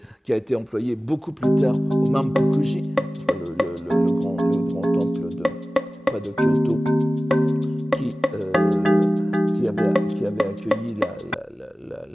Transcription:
1.43 marimba D#3 G#3 C4 G4, shaker
1.60 shaker
1.74 shaker
1.91 marimba D#3 G#3 C4 G4, shaker
2.05 shaker
2.22 shaker
2.35 marimba D#3 G#3 C4 G4, cross-stick, shaker
2.53 shaker
2.67 shaker
2.83 shaker
2.97 cross-stick, shaker
3.15 shaker
3.28 cross-stick, shaker
3.46 shaker
3.60 cross-stick, shaker
3.77 shaker
3.90 marimba F3 A#3 C#4 G#4, shaker
4.08 shaker
4.22 shaker
4.38 marimba F3 A#3 C#4 G#4, shaker
4.53 shaker
4.69 shaker
4.83 marimba F3 A#3 C#4 G#4, shaker
5.00 shaker
5.14 shaker
5.31 shaker
5.45 cross-stick, shaker
5.62 shaker
5.76 cross-stick, shaker
5.93 shaker
6.07 cross-stick, shaker
6.24 shaker
6.38 marimba D#3 A#3 C4 G4, shaker
6.55 shaker
6.69 shaker
6.86 marimba D#3 A#3 C4 G4, shaker
7.00 shaker
7.17 shaker
7.30 marimba D#3 A#3 C4 G4, cross-stick, shaker
7.48 shaker
7.62 shaker
7.79 shaker
7.93 cross-stick, shaker
8.10 shaker
8.23 cross-stick, shaker
8.41 shaker
8.54 marimba F3 G#3 D#4 G4, cross-stick, shaker
8.72 shaker
8.85 marimba F3 G#3 D#4 G4, shaker
9.02 shaker
9.16 shaker
9.33 marimba F3 G#3 D#4 G4, shaker
9.48 shaker
9.64 shaker
9.78 marimba F3 G#3 D#4 G4, shaker
9.95 cross-stick, shaker
10.09 shaker
10.26 shaker
10.40 cross-stick, shaker
10.57 shaker
10.71 cross-stick, shaker
10.88 shaker
11.02 cross-stick, shaker
11.19 shaker

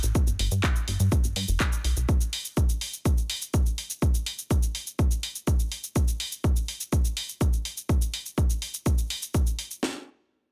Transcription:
0.03 analog synth bass A1, shaker
0.15 kick, shaker
0.27 analog synth bass G1, shaker
0.39 analog synth bass G1, open hi-hat
0.51 analog synth bass G2, shaker
0.64 kick, clap, shaker
0.76 shaker
0.88 analog synth bass G1, open hi-hat
1.00 analog synth bass G2, shaker
1.12 kick, shaker
1.24 analog synth bass G1, shaker
1.36 analog synth bass G2, open hi-hat
1.48 analog synth bass F1, shaker
1.60 kick, clap, shaker
1.72 shaker
1.84 analog synth bass B1, open hi-hat
1.97 analog synth bass B1, shaker
2.09 kick, shaker
2.21 shaker
2.33 open hi-hat
2.45 shaker
2.57 kick, shaker
2.69 shaker
2.81 open hi-hat
2.93 shaker
3.05 kick, shaker
3.18 shaker
3.30 open hi-hat
3.42 shaker
3.54 kick, shaker
3.66 shaker
3.78 open hi-hat
3.90 shaker
4.02 kick, shaker
4.14 shaker
4.26 open hi-hat
4.39 shaker
4.51 kick, shaker
4.63 shaker
4.75 open hi-hat
4.87 shaker
4.99 kick, shaker
5.11 shaker
5.23 open hi-hat
5.35 shaker
5.47 kick, shaker
5.60 shaker
5.72 open hi-hat
5.84 shaker
5.96 kick, shaker
6.08 shaker
6.20 open hi-hat
6.32 shaker
6.44 kick, shaker
6.56 shaker
6.68 open hi-hat
6.81 shaker
6.93 kick, shaker
7.05 shaker
7.17 open hi-hat
7.29 shaker
7.41 kick, shaker
7.53 shaker
7.65 open hi-hat
7.77 shaker
7.89 kick, shaker
8.02 shaker
8.14 open hi-hat
8.26 shaker
8.38 kick, shaker
8.50 shaker
8.62 open hi-hat
8.74 shaker
8.86 kick, shaker
8.98 shaker
9.10 open hi-hat
9.22 shaker
9.34 kick, shaker
9.47 shaker
9.59 open hi-hat
9.71 shaker
9.83 snare

